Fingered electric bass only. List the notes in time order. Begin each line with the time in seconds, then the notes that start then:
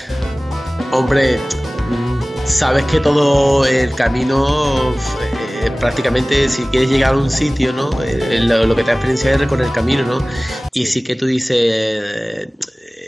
0.09 C2
0.23 D2
0.66 E2
1.08 muted fingered electric bass stroke
1.24 D2
1.37 muted fingered electric bass stroke
1.53 D2
1.79 A1
1.93 muted fingered electric bass stroke
2.08 C2
2.37 C2
2.50 D2
2.93 E2
3.35 muted fingered electric bass stroke
3.51 D2
3.63 muted fingered electric bass stroke
3.79 D2
4.07 A1
4.21 muted fingered electric bass stroke
4.36 C2
4.64 G1
4.77 A1
5.21 C2
5.63 muted fingered electric bass stroke
5.79 A1
5.93 muted fingered electric bass stroke
6.08 A1
6.35 E1
6.50 muted fingered electric bass stroke
6.63 G1
6.93 G1
7.06 A1
7.51 C2
7.92 muted fingered electric bass stroke
8.08 A1
8.21 muted fingered electric bass stroke
8.36 A1
8.63 E1
8.78 muted fingered electric bass stroke
8.93 G1
9.21 C2
9.35 D2
9.80 E2
10.20 muted fingered electric bass stroke
10.36 D2
10.49 muted fingered electric bass stroke
10.64 D2